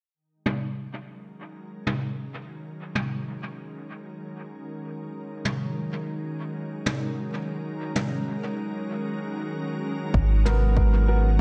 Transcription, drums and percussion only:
0.46 mid tom
1.87 mid tom
2.95 mid tom
5.45 mid tom
6.86 mid tom
7.96 mid tom
10.14 kick
10.46 mid tom
10.77 kick

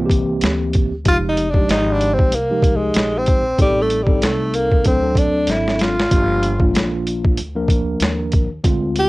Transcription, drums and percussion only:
0.10 kick, closed hi-hat
0.41 snare, closed hi-hat
0.73 kick, closed hi-hat
1.05 kick, closed hi-hat
1.37 closed hi-hat
1.54 kick
1.69 snare, closed hi-hat
2.01 closed hi-hat
2.19 kick
2.32 closed hi-hat
2.62 kick, closed hi-hat
2.94 snare, closed hi-hat
3.26 kick, closed hi-hat
3.58 kick, closed hi-hat
3.90 closed hi-hat
4.07 kick
4.22 snare, closed hi-hat
4.54 closed hi-hat
4.72 kick
4.84 kick, closed hi-hat
5.15 kick, closed hi-hat
5.47 snare, closed hi-hat
5.68 snare
5.79 snare, closed hi-hat
6.00 snare
6.11 kick, closed hi-hat
6.43 closed hi-hat
6.60 kick
6.75 snare, closed hi-hat
7.07 closed hi-hat
7.25 kick
7.37 closed hi-hat
7.68 kick, closed hi-hat
8.00 snare, closed hi-hat
8.32 kick, closed hi-hat
8.64 kick, closed hi-hat
8.96 closed hi-hat

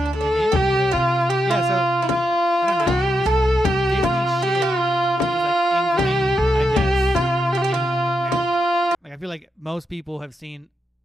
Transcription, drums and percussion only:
0.53 frame drum
2.09 frame drum
2.87 frame drum
3.65 frame drum
4.03 frame drum
5.20 frame drum
5.99 frame drum
6.76 frame drum
7.15 frame drum
8.32 frame drum

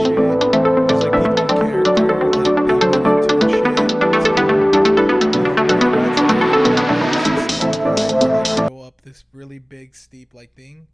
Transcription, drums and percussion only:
0.05 closed hi-hat
0.41 closed hi-hat
0.53 closed hi-hat
0.89 closed hi-hat
1.01 closed hi-hat
1.37 closed hi-hat
1.49 closed hi-hat
1.85 closed hi-hat
1.97 closed hi-hat
2.33 closed hi-hat
2.45 closed hi-hat
2.81 closed hi-hat
2.93 closed hi-hat
3.29 closed hi-hat
3.41 closed hi-hat
3.77 closed hi-hat
3.89 closed hi-hat
4.25 closed hi-hat
4.37 closed hi-hat
4.73 closed hi-hat
4.85 closed hi-hat
5.21 closed hi-hat
5.33 closed hi-hat
5.69 closed hi-hat
5.81 closed hi-hat
6.17 closed hi-hat
6.29 closed hi-hat
6.65 closed hi-hat
6.77 closed hi-hat
7.13 closed hi-hat
7.25 closed hi-hat
7.49 open hi-hat
7.61 closed hi-hat
7.73 closed hi-hat
7.97 open hi-hat
8.09 closed hi-hat
8.21 closed hi-hat
8.45 open hi-hat
8.57 closed hi-hat

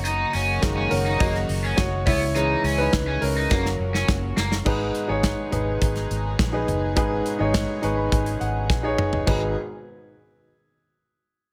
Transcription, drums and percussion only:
0.05 hi-hat pedal, open hi-hat
0.33 hi-hat pedal, open hi-hat
0.62 kick, snare, hi-hat pedal, open hi-hat
0.91 hi-hat pedal, open hi-hat
1.20 kick, hi-hat pedal, open hi-hat
1.35 snare
1.49 hi-hat pedal, open hi-hat
1.77 kick, snare, hi-hat pedal, open hi-hat
2.07 kick, floor tom, hi-hat pedal, open hi-hat
2.36 hi-hat pedal, open hi-hat
2.64 hi-hat pedal, open hi-hat
2.93 kick, snare, hi-hat pedal, open hi-hat
3.22 hi-hat pedal, open hi-hat
3.51 kick, snare
3.66 snare
3.94 snare
4.08 kick, snare
4.37 snare
4.52 snare
4.66 kick, crash
4.95 closed hi-hat
5.23 kick, snare, closed hi-hat
5.52 closed hi-hat, floor tom
5.82 kick, closed hi-hat
5.96 snare, closed hi-hat
6.11 closed hi-hat
6.39 kick, snare, closed hi-hat
6.68 closed hi-hat, floor tom
6.96 kick, closed hi-hat
7.26 closed hi-hat
7.54 kick, snare, closed hi-hat
7.83 closed hi-hat
8.12 kick, closed hi-hat
8.26 closed hi-hat
8.41 closed hi-hat
8.70 kick, snare
8.98 mid tom
9.13 floor tom
9.27 kick, crash

